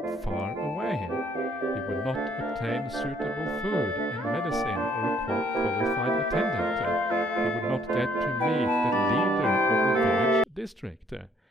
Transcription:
X:1
M:4/4
L:1/8
Q:1/4=115
K:F
V:1 name="Flute"
f g a2 g f d e | f4- f z d e | f g a2 g3 e | f4- f z3 |
g a =b a g2 f e |]
V:2 name="Oboe"
z4 G4 | A B A G A4 | d2 c2 B2 G2 | A B c A2 z c2 |
=B2 d2 c2 A2 |]
V:3 name="Clarinet"
F F F F G G G G | D D D D D D D D | D D D D E E E E | F F F F F F F F |
E2 D2 E2 G2 |]
V:4 name="French horn"
A, A, A, A, C C C C | A, A, A, A, A, A, A, A, | B, B, B, B, B, B, B, B, | A, A, A, A, A, A, A, A, |
=B,2 G,2 G, A, _B,2 |]
V:5 name="Bassoon" clef=bass
F,, F,, F,, F,, E,, E,, E,, E,, | D,, D,, D,, D,, D,, D,, D,, D,, | B,, B,, B,, B,, C, C, C, C, | F,, F,, F,, F,, F,, F,, F,, F,, |
=B,,4 C,4 |]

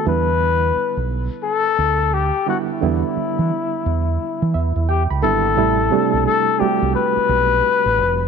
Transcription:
X:1
M:4/4
L:1/16
Q:"Swing 16ths" 1/4=87
K:Em
V:1 name="Flugelhorn"
B6 z2 A4 G2 F E- | E12 G2 A2- | A4 A2 G2 B8 |]
V:2 name="Reed electric piano"
z16 | z8 z2 e2 g b3 | z16 |]
V:3 name="Reed electric piano"
[D,G,B,E]8 z6 [D,G,B,E]2 | [D,G,B,E]8 z6 [D,G,B,E]2 | [C,G,A,E]2 [C,G,A,D]4 [G,A,CFG]8 z2 |]
V:4 name="Fingered electric bass" clef=bass
E,,4 z B,,,2 z3 D,,3 z3 | E,, z2 E, z2 E,,2 z E, E,, E,,2 ^C,, ^G,,,2 | A,,,2 z B,,, z3 C,, z2 B,,,2 z A,,, =F,,,2 |]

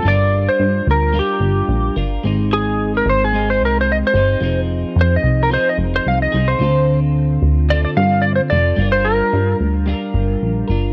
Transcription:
X:1
M:4/4
L:1/16
Q:"Swing 16ths" 1/4=110
K:Gphr
V:1 name="Electric slide guitar"
d3 c3 B2 G6 z2 | z2 A3 B c A2 c B c e c3- | c z3 c e2 B c e2 c f e2 c- | c3 z4 z d d f2 d c d2- |
d c B4 z8 z2 |]
V:2 name="Clean electric guitar"
[G,DFB]8 [G,DFB]6 [DFB]2 | [A,CE]8 [A,CEG]6 [CEG]2 | [F,CEA]8 [F,CEA]6 [CEA]2 | [D,CF=A]8 [D,CFA]6 [CFA]2 |
[G,DFB]8 [G,DFB]6 [DFB]2 |]
V:3 name="Analog synth bass" clef=bass
G,,,4 G,,2 D,,3 z G,,,2 B,,,2 G,,,2 | A,,,6 A,,,4 C,,4 G,,,2 | F,,,4 F,,2 C,,3 z F,,,2 C,,2 C,,2 | D,,6 D,,4 G,,4 F,,,2 |
G,,,4 G,,2 D,,3 z G,,,2 B,,,2 G,,,2 |]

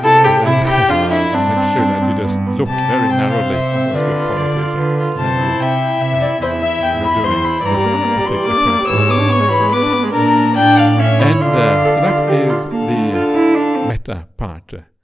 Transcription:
X:1
M:3/4
L:1/16
Q:1/4=144
K:C
V:1 name="Violin"
a2 g2 e2 g2 f2 e2 | d8 z4 | a4 g2 f2 e4 | d8- d2 z2 |
a4 g4 e2 d2 | c2 e2 g2 b2 c'2 b2 | [K:Dm] b6 c'2 d'4 | e'2 d'2 ^c'2 =b2 d'2 z2 |
b4 g2 f2 e2 ^c2 | d8- d2 z2 | f4 f4 f4 |]
V:2 name="Violin"
A2 G2 E2 G2 F2 E2 | D8 z4 | G4 c8 | B4 d4 B4 |
c4 e8 | e8 c4 | [K:Dm] d12 | ^c8 =B4 |
B4 d4 ^c4 | f8- f2 z2 | A4 A4 A4 |]
V:3 name="Viola"
E2 E2 E2 E2 D2 D2 | C2 C2 C2 C2 B,2 B,2 | z2 C4 C4 C2 | F2 F4 F4 F2 |
z2 E4 E4 E2 | E2 E4 E4 E2 | [K:Dm] E, G, B, D B, G, E, G, B, D B, G, | E, ^G, =B, D B, G, E, G, B, D B, G, |
D4 D4 ^C2 E2 | F4 A2 F2 G2 F2 | D,12 |]
V:4 name="Cello" clef=bass
C,4 C,4 F,,4 | G,,4 G,,4 G,,4 | C,4 C,4 C,4 | D,4 D,4 D,4 |
C,4 C,4 C,4 | E,,4 E,,4 E,,4 | [K:Dm] G,,4 z8 | ^G,,4 z8 |
B,,4 A,,8 | D,8- D,2 z2 | B,2 A,2 F2 E2 D2 C2 |]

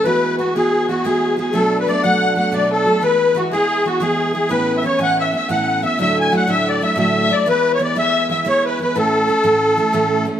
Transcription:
X:1
M:9/8
L:1/16
Q:3/8=121
K:A
V:1 name="Fiddle"
B4 F2 G4 F2 G4 G2 | A3 B d2 f4 f2 d2 A4 | B4 F2 G4 F2 G6 | B3 e c3/2 g/2 f2 e2 e2 f4 e2 |
e2 g2 f2 e2 d2 e2 e2 e2 d2 | B3 c d2 e4 e2 c2 B2 B2 | A16 z2 |]
V:2 name="Accordion"
B4 F2 G4 F2 G4 G2 | A3 B d2 f4 f2 d2 A4 | B4 F2 G4 F2 G4 G2 | B3 e c2 f2 e2 e2 f4 e2 |
e2 g2 f2 e2 d2 e2 e4 d2 | B3 c d2 e4 e2 c2 B2 B2 | A16 z2 |]
V:3 name="Steel-string acoustic guitar"
[E,G,B,F]4 [E,G,B,F]2 [E,G,B,F]4 [E,G,B,F]2 [E,G,B,F]4 [E,G,B,F]2 | [B,,F,A,B,D]4 [F,A,B,D]2 [B,,F,A,B,D]4 [F,A,B,D]2 [B,,F,A,B,D]4 [F,A,B,D]2 | [E,G,B,E]4 [E,G,B,E]2 [E,G,B,E]4 [E,G,B,E]2 [E,G,B,E]4 [E,G,B,E]2 | [A,,E,B,CE]4 [E,B,CE]2 [A,,E,B,CE]4 [E,B,CE]2 [A,,E,B,CE]4 [E,B,CE]2 |
[D,,A,,F,A,DE]4 [F,A,DE]2 [D,,A,,F,A,DE]4 [F,A,DE]2 [D,,A,,F,A,DE]4 [F,A,DE]2 | [E,G,B,E]4 [E,G,B,E]2 [E,G,B,E]4 [E,G,B,E]2 [E,G,B,E]4 [E,G,B,E]2 | [A,,E,A,CE]4 [E,A,CE]2 [A,,E,A,CE]4 [E,A,CE]2 [A,,E,A,CE]4 [E,A,CE]2 |]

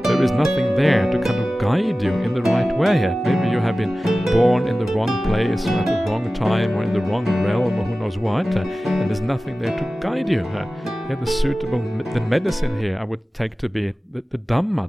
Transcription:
X:1
M:4/4
L:1/16
Q:1/4=75
K:D
V:1 name="Nylon-string guitar"
d2 c4 B6 E2 F2- | F4 A B3 A G3 F E D2- | D12 z4 | E6 G2 A6 B2 |]
V:2 name="Steel-string acoustic guitar"
[B,,F,B,DF]2 [F,B,DF] [B,DF] [B,,F,B,DF]2 [F,B,DF] [DF]2 [B,DF] [F,B,DF] [B,DF] [B,,F,B,DF] [DF]3 | [A,,E,F,A,CF]2 [F,A,CF] [F,A,CF] [A,,E,F,A,CF]2 [F,A,CF] [F,A,CF]2 [F,A,CF] [F,A,CF] [F,A,CF] [A,,E,F,A,CF] [F,A,CF]2 [F,A,CF] | [D,F,A,DF]2 [F,A,DF] [A,DF] [D,F,A,DF]2 [F,A,DF] [A,DF]2 [A,DF] [F,A,DF] [A,DF] [D,F,A,DF] [A,DF]2 [A,DF] | [D,E,A,EF]3 [A,EF] [D,E,A,EF]2 [E,A,EF] [A,EF]3 [E,A,EF] [A,EF] [D,E,A,EF] [A,EF] [A,CEA] [A,CEA] |]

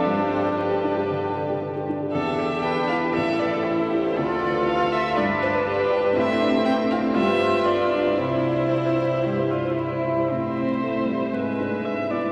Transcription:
X:1
M:4/4
L:1/16
Q:1/4=118
K:C
V:1 name="Violin"
c4 B8 z4 | e4 g2 f2 e2 d2 c4 | d4 f2 e2 d2 c2 B4 | e4 g2 f2 e4 d4 |
c12 z4 | [K:Am] e8 e8 |]
V:2 name="Grand piano"
G,, G A G A G D G D, G A G A G D G | E,, G A G A G E G A,,, A B A B A E A | D,, A B A B A F A G,, B c B c B G B | A,, A B A B A E A G,, B c B c B F B |
C,, c d c d c E c G,, c d c d c E c | [K:Am] A,,2 C2 A2 E2 ^G,,2 D2 B2 E2 |]
V:3 name="Cello"
G12- G2 z2 | A2 G2 B4 A4 E2 G2 | A8 B4 G4 | E2 D2 C4 G4 F2 D2 |
E4 E4 G2 F2 E4 | [K:Am] C4 A,2 G,2 ^G,6 B,2 |]
V:4 name="Viola"
D12- D2 z2 | D8 E8 | F8 D8 | C8 F8 |
E12- E2 z2 | [K:Am] c8 B4 e2 d2 |]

